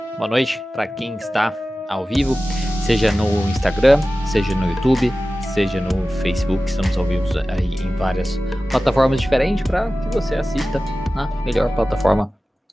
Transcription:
0.00 1.22 E5 loud
0.00 swell medium
1.21 2.58 C5 medium
1.21 2.19 D#5 loud
2.14 3.11 E1 loud
2.14 5.87 B2 medium
2.14 5.85 E3 medium
2.14 5.89 E3 medium
2.14 5.86 G3 medium
2.14 5.87 D4 medium
2.14 9.15 E4 medium
2.14 5.87 E5 medium
2.14 2.63 F#5 loud
2.14 5.87 D6 medium
2.14 kick loud
2.14 closed hi-hat medium
2.14 downlifter medium
2.18 2.24 E4 medium
2.25 5.91 F#3 medium
2.62 4.02 G3 medium
2.62 3.08 D4 medium
2.62 4.06 F#4 medium
2.62 3.60 F#5 loud
2.62 closed hi-hat medium
3.08 3.54 E2 loud
3.08 4.96 D4 medium
3.08 5.42 E5 medium
3.08 clap loud
3.08 closed hi-hat medium
3.56 5.87 E1 loud
3.56 4.07 G5 loud
3.56 kick loud
4.02 4.96 G3 medium
4.02 6.33 D4 medium
4.02 4.51 A5 loud
4.02 closed hi-hat medium
4.35 6.63 F#6 medium
4.50 5.01 A5 loud
4.50 closed hi-hat medium
4.77 cross-stick loud
4.96 6.37 G3 medium
4.96 6.02 D4 medium
4.96 5.45 G5 loud
4.96 clap loud
4.96 closed hi-hat medium
5.43 6.33 E5 medium
5.43 5.94 E5 loud
5.43 closed hi-hat medium
5.89 6.35 E1 loud
5.89 9.14 E3 medium
5.89 9.18 E3 medium
5.89 9.14 G3 medium
5.89 9.15 B3 medium
5.89 9.15 C#4 medium
5.89 9.15 C#5 medium
5.89 6.85 C#5 loud
5.89 12.21 B5 loud
5.89 kick loud
5.89 closed hi-hat medium
5.93 8.22 F#4 medium
6.37 6.83 E1 loud
6.37 7.77 G3 medium
6.37 6.83 C#4 medium
6.37 7.30 F#4 medium
6.37 closed hi-hat medium
6.84 7.30 G1 loud
6.84 8.71 C#4 medium
6.84 7.75 C#5 medium
6.84 clap loud
6.84 closed hi-hat medium
7.31 7.57 E1 loud
7.31 8.72 F#4 medium
7.31 kick loud
7.58 8.54 E1 loud
7.58 kick medium
7.77 8.70 G3 medium
7.77 closed hi-hat medium
8.25 8.70 A4 medium
8.25 8.70 C#5 medium
8.25 closed hi-hat medium
8.52 9.16 G1 loud
8.52 cross-stick loud
8.72 9.29 G3 medium
8.72 9.30 C#4 medium
8.72 10.13 F#4 medium
8.72 8.98 G4 medium
8.72 8.98 B4 medium
8.72 clap loud
8.72 closed hi-hat medium
8.99 9.44 E4 medium
8.99 9.44 G4 medium
9.17 9.64 D1 loud
9.17 9.65 D3 medium
9.17 12.21 E3 medium
9.17 12.21 A3 medium
9.17 12.21 B3 medium
9.17 12.21 D4 medium
9.17 12.21 E4 medium
9.17 12.21 D5 medium
9.17 9.63 F#5 loud
9.17 kick medium
9.17 closed hi-hat medium
9.21 12.21 F#4 medium
9.65 11.02 D1 loud
9.65 12.21 D3 medium
9.65 10.64 E5 loud
9.65 kick loud
9.65 closed hi-hat medium
10.12 11.52 F#3 medium
10.12 10.59 B3 medium
10.12 11.05 E4 medium
10.12 12.21 F#5 medium
10.12 closed hi-hat medium
10.59 10.86 A3 medium
10.59 11.54 A5 loud
10.59 clap loud
10.59 closed hi-hat medium
10.86 12.21 B3 medium
11.06 11.82 D1 loud
11.06 12.21 E4 medium
11.06 kick loud
11.52 12.21 F#3 medium
11.52 12.21 F#5 loud
11.52 closed hi-hat medium
11.81 12.16 F#1 loud
12.00 closed hi-hat medium
12.14 12.21 D1 loud

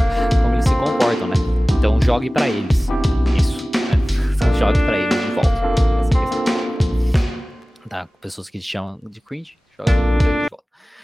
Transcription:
0.00 0.29 F1 medium
0.00 0.63 A#3 medium
0.17 0.79 A#3 medium
0.17 0.79 C4 medium
0.17 0.80 D4 medium
0.17 0.80 F4 medium
0.17 0.80 A4 loud
0.31 0.63 A1 loud
0.31 kick medium
0.31 closed hi-hat medium
0.66 1.17 C4 medium
0.66 kick medium
0.66 closed hi-hat medium
0.85 1.63 A#3 medium
0.85 1.63 C4 medium
0.85 1.63 D4 medium
0.85 1.64 F4 medium
0.85 1.64 A4 loud
0.85 closed hi-hat soft
1.00 snare loud
1.00 closed hi-hat medium
1.35 1.66 A#1 medium
1.35 kick medium
1.35 closed hi-hat medium
1.69 2.00 C2 loud
1.69 2.80 B3 medium
1.69 2.80 C4 medium
1.69 2.80 D4 medium
1.69 2.81 E4 medium
1.69 2.81 G4 loud
1.69 kick loud
1.69 closed hi-hat medium
2.02 kick medium
2.02 closed hi-hat medium
2.38 snare loud
2.38 closed hi-hat medium
2.70 3.02 E1 medium
2.70 kick medium
2.70 closed hi-hat medium
2.88 4.30 B3 medium
2.88 4.30 C4 medium
2.88 4.30 D4 medium
2.88 4.31 E4 medium
2.88 4.31 G4 loud
3.04 3.36 B1 medium
3.04 kick medium
3.04 closed hi-hat loud
3.26 snare soft
3.39 kick medium
3.39 closed hi-hat medium
3.59 closed hi-hat soft
3.73 snare loud
3.73 closed hi-hat medium
3.93 kick medium
4.08 4.39 G1 medium
4.08 closed hi-hat medium
4.41 4.73 A#1 loud
4.41 5.52 A#3 medium
4.41 5.52 C4 medium
4.41 5.40 D4 loud
4.41 5.53 D4 medium
4.41 5.53 F4 medium
4.41 5.53 A4 loud
4.41 kick loud
4.41 closed hi-hat medium
4.75 kick medium
4.75 closed hi-hat medium
5.11 snare loud
5.11 closed hi-hat medium
5.43 5.75 F1 medium
5.43 6.08 A#3 medium
5.43 kick medium
5.43 closed hi-hat medium
5.62 6.25 A#3 loud
5.62 6.25 C4 medium
5.62 6.25 D4 medium
5.62 6.26 F4 medium
5.62 6.26 A4 loud
5.77 6.09 A1 loud
5.77 kick medium
5.77 closed hi-hat loud
6.12 6.64 C4 medium
6.12 kick medium
6.12 closed hi-hat medium
6.31 7.08 A#3 medium
6.31 7.08 C4 medium
6.31 7.09 D4 medium
6.31 7.09 F4 medium
6.31 7.09 A4 loud
6.31 closed hi-hat soft
6.46 snare loud
6.46 closed hi-hat medium
6.80 7.11 A#1 medium
6.80 kick medium
6.80 closed hi-hat medium
7.14 kick loud
7.14 snare medium
9.86 10.18 A#1 loud
9.86 10.48 A#3 loud
9.86 10.48 C4 medium
9.86 10.48 D4 medium
9.86 10.48 D4 loud
9.86 10.48 F4 medium
9.86 10.48 A4 loud
9.86 kick loud
9.86 closed hi-hat loud
10.20 kick loud
10.20 closed hi-hat medium

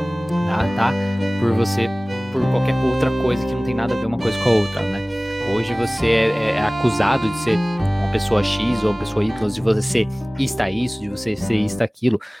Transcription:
0.00 0.57 F2 medium
0.00 0.30 D#3 medium
0.00 0.28 F3 medium
0.00 0.57 A4 medium
0.00 0.27 C5 loud
0.29 0.60 F3 medium
0.29 0.62 C5 loud
0.60 2.36 G2 medium
0.60 1.49 G2 medium
0.60 2.41 G3 medium
0.60 2.37 B3 medium
0.60 1.20 D4 medium
0.60 1.18 B4 loud
0.60 2.38 B4 medium
1.19 2.41 D4 medium
1.19 1.47 B4 medium
1.49 1.80 G2 medium
1.49 2.06 G4 loud
2.08 2.40 B2 medium
2.08 2.37 B4 medium
2.38 4.16 C2 medium
2.38 4.20 C3 medium
2.38 3.29 G3 medium
2.38 3.85 C5 loud
2.42 3.29 C4 medium
2.42 2.99 D#4 medium
2.42 6.01 G4 medium
3.00 4.16 D#4 medium
3.30 4.16 G3 medium
3.30 4.16 C4 medium
3.88 4.02 C5 loud
4.19 5.95 G1 medium
4.19 5.09 G2 medium
4.19 4.80 D5 loud
4.79 6.60 D4 medium
4.79 5.08 B4 loud
5.09 5.70 B4 loud
5.40 5.70 B2 medium
5.69 5.99 C3 medium
5.69 5.99 G4 loud
5.98 7.75 D2 medium
5.98 6.88 D3 medium
5.98 7.50 F4 loud
6.60 7.76 F4 medium
6.90 7.19 D3 medium
7.20 7.50 D#3 medium
7.49 7.79 F3 medium
7.49 7.79 G#4 loud
7.78 9.55 G1 medium
7.78 8.68 G2 medium
7.78 8.39 G4 loud
8.38 9.60 D4 medium
8.38 9.28 F4 loud
8.69 8.99 G2 medium
8.99 9.29 G#2 medium
9.29 9.59 B2 medium
9.29 9.42 G4 medium
9.58 11.35 C2 medium
9.58 11.39 C3 medium
9.89 11.36 G3 medium
10.21 10.79 D#4 soft
10.51 11.40 G4 soft
10.80 11.36 D#4 soft
11.10 11.36 C4 soft
11.38 11.79 G1 medium
11.38 11.79 G2 medium
11.38 11.69 G3 soft
11.38 11.79 B3 medium
11.43 11.79 D4 medium
11.43 11.79 B4 medium
11.70 11.79 G3 soft

